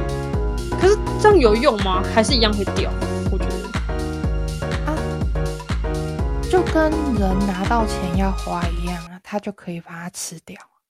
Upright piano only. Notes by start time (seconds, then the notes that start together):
0.00 C#3 C#4 F4 G#4 C#5
0.33 B2 D#4 F#4 G#4 B4
0.72 B2 D#4 F#4 G#4 B4
1.07 B2 D#4 F#4 G#4 B4
1.45 B2 D#4 F#4 G#4 B4
1.94 F#3 F4 F#4 A#4 D#5
2.29 F#3 F4 F#4 A#4 C#5
2.67 F#3 F4 F#4 A#4 C#5
3.02 F#3 F4 F#4 A#4 C#5
3.40 F#3 F4 F#4 A#4 C#5
3.89 D#3 D#4 F#4 A#4 D#5
4.24 D#3 D#4 F#4 A#4 C#5
4.62 D#3 D#4 F#4 A#4 C#5
4.97 D#3 D#4 F#4 A#4 C#5
5.35 D#3 D#4 F#4 A#4 C#5
5.84 D#3 D#4 F#4 A#4 D#5
6.19 C#3 C#4 F4 G#4 B4
6.57 C#3 C#4 F4 G#4 A#4
6.92 C#3 C#4 F4 G#4 B4
7.30 C#3 C#4 F4 G#4 B4
7.79 C#3 C#4 F4 G#4 C#5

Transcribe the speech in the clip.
可是这样有用吗？还是一样会掉？我觉得啊就跟人拿到钱要花一样啊，他就可以把它吃掉，